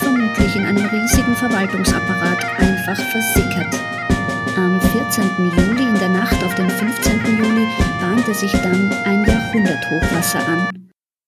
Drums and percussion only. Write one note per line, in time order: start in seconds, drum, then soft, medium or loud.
0.02 snare medium
0.39 concert bass drum medium
0.39 snare loud
0.76 snare medium
1.13 concert bass drum medium
1.13 snare loud
1.32 snare soft
1.50 snare medium
1.69 snare soft
1.87 concert bass drum medium
1.87 snare loud
2.06 snare soft
2.25 snare medium
2.43 snare soft
2.62 concert bass drum medium
2.62 snare loud
2.99 snare medium
3.36 concert bass drum medium
3.36 snare loud
3.73 snare medium
3.91 snare soft
4.10 concert bass drum medium
4.10 snare medium
4.28 snare medium
4.47 snare medium
4.84 concert bass drum medium
4.84 snare loud
5.21 snare medium
5.57 concert bass drum medium
5.57 snare loud
5.76 snare soft
5.95 snare medium
6.13 snare soft
6.32 concert bass drum medium
6.32 snare medium
6.50 snare soft
6.68 snare medium
6.87 snare soft
7.06 concert bass drum medium
7.06 snare loud
7.24 snare medium
7.43 snare medium
7.80 concert bass drum medium
7.80 snare medium
7.98 snare soft
8.17 snare medium
8.35 snare soft
8.54 concert bass drum medium
8.54 snare loud
8.72 snare medium
8.91 snare medium
9.28 concert bass drum medium
9.28 snare loud
9.65 snare medium
10.02 concert bass drum medium
10.02 snare medium
10.20 snare soft
10.39 snare medium
10.58 snare soft